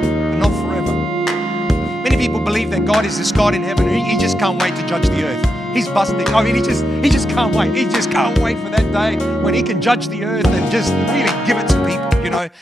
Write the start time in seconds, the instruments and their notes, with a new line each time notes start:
Already playing: tenor saxophone D#4
0.03 fretless electric bass D#2, closed hi-hat
0.43 synth keys D#3 F#3 G#3 C#4 F4, tenor saxophone F4, kick, closed hi-hat
0.86 fretless electric bass D#2, closed hi-hat
1.28 clap, closed hi-hat
1.70 fretless electric bass D#2, kick, closed hi-hat
2.11 fretless electric bass D#2, kick, closed hi-hat
2.53 closed hi-hat
2.73 synth keys D#3 F#3 G#3 C#4 F4
2.94 clap, closed hi-hat
3.35 fretless electric bass A#1, tenor saxophone F4, kick, closed hi-hat
3.76 fretless electric bass F#2, synth keys C#3 F#3 G#3 A#3 F4, kick, closed hi-hat
4.19 fretless electric bass F#2, closed hi-hat
4.61 tenor saxophone D#4, clap, closed hi-hat
5.02 fretless electric bass F#2, kick, closed hi-hat
5.44 tenor saxophone F4, kick, closed hi-hat
5.85 tenor saxophone C#4, closed hi-hat
6.07 synth keys C#3 F#3 G#3 A#3 F4, muted fretless electric bass stroke
6.27 fretless electric bass C#2, clap, closed hi-hat
6.69 fretless electric bass D#2, tenor saxophone D#4, closed hi-hat
7.10 synth keys D#3 F#3 G#3 C#4 F4, kick, closed hi-hat
7.32 closed hi-hat
7.53 fretless electric bass D#2, closed hi-hat
7.94 clap, closed hi-hat
8.36 fretless electric bass D#2, kick, closed hi-hat
8.77 fretless electric bass D#2, kick, closed hi-hat
9.20 tenor saxophone C#4, closed hi-hat
9.40 synth keys D#3 F#3 G#3 C#4 F4
10.43 fretless electric bass F#2, synth keys C#3 F#3 G#3 A#3 F5, analog synth pad F#3 A#4 F5 G#5, clean electric guitar A#3 F4 F#4 G#4, tenor saxophone D#4, kick, closed hi-hat, crash
10.67 closed hi-hat
10.86 fretless electric bass F#2, muted clean electric guitar stroke, closed hi-hat
11.08 clean electric guitar A#3 F4 F#4 G#4, closed hi-hat
11.28 clap, closed hi-hat
11.49 clean electric guitar A#3 F4 F#4 G#4, closed hi-hat
11.69 fretless electric bass F#2, tenor saxophone C#4, kick, closed hi-hat
11.91 closed hi-hat
12.11 tenor saxophone A#3, muted clean electric guitar stroke, kick, closed hi-hat
12.32 clean electric guitar A#3 F4 F#4 G#4, closed hi-hat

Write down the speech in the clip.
but not forever. Many people believe that God is this God in heaven who he just can't wait to judge the earth. He's busting. I mean, he just he just can't wait. He just can't wait for that day when he can judge the earth and just really give it to people, you know.